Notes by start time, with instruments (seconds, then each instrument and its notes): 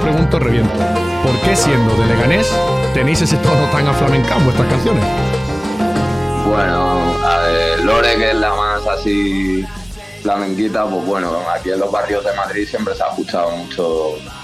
Already playing: upright bass F1, horn section C4 D#4 G#4
0.01 grand piano F3 F4 F5, cowbell, high conga, low timbale, low agogo
0.17 upright bass C2, grand piano G3 G4 A#4, cowbell
0.33 cowbell, high conga, low agogo
0.48 grand piano G3 G4 A#4, high conga, high timbale
0.58 low timbale
0.63 upright bass F2, cowbell, high conga, low agogo
0.69 low timbale
0.79 grand piano F3 F4 F5, cowbell, high conga, low timbale
0.94 grand piano F3 F4 F5, horn section G#3 C4 F4, cowbell, high conga, low agogo, maracas
1.10 high conga, low agogo
1.26 grand piano G#3 G#4 C5, horn section D#4 G#4 C5, cowbell, high conga, low timbale, maracas
1.42 upright bass A#1, grand piano F3 F4 F5, cowbell, high conga, low agogo, maracas
1.57 horn section C#4 F4 A#4, cowbell, high conga, low agogo, maracas
1.74 grand piano A#3 A#4 C#5, high conga, low agogo
1.88 upright bass F1, horn section C#4 F4 A#4, cowbell, high conga, low timbale, maracas
2.04 grand piano F3 F4 F5, high conga, maracas
2.19 horn section D#4 G#4 C5, cowbell, high conga, low agogo, maracas
2.36 grand piano G#3 G#4 C5
2.51 grand piano F3 F4 F5, cowbell, high conga, low timbale, low agogo, maracas
2.66 upright bass C2, grand piano G3 G4 A#4, cowbell, maracas
2.83 cowbell, high conga, low agogo, maracas
2.97 upright bass E2, grand piano G3 G4 A#4, high conga
3.14 upright bass F2, cowbell, high conga, low timbale, low agogo, maracas
3.29 grand piano F3 F4 F5, cowbell, high conga, maracas
3.45 grand piano F3 F4 F5, horn section D#4 G#4 C5, cowbell, high conga, low agogo, maracas
3.60 high conga, low agogo
3.76 grand piano G#3 G#4 C5, horn section C4 D#4 G#4, cowbell, high conga, low timbale, maracas
3.92 upright bass A#1, grand piano F3 F4 F5, cowbell, high conga, low agogo, maracas
4.07 horn section C#4 F4 A#4, cowbell, high conga, low agogo, maracas
4.23 grand piano A#3 A#4 C#5, horn section C#4 F4 A#4, high conga, low agogo
4.38 upright bass F1, cowbell, high conga, low timbale, maracas
4.54 grand piano F3 F4 F5, high conga, maracas
4.62 horn section C4 D#4 G#4
4.70 cowbell, high conga, low agogo, maracas
4.86 grand piano G#3 G#4 C5, horn section D#4 G#4 C5
5.01 grand piano F3 F4 F5, cowbell, high conga, low timbale, low agogo, maracas
5.16 upright bass C2, grand piano G3 G4 A#4, cowbell, maracas
5.33 cowbell, high conga, low agogo, maracas
5.48 upright bass E2, grand piano G3 G4 A#4, high conga, high timbale
5.63 upright bass F2, cowbell, high conga, high timbale, low agogo, maracas
5.79 grand piano F3 F4 F5, cowbell, high conga, low timbale, maracas
5.94 upright bass F1, grand piano F3 C4 D#4 F4 G#4 C5, horn section G#4, low bongo, low conga, low timbale, maracas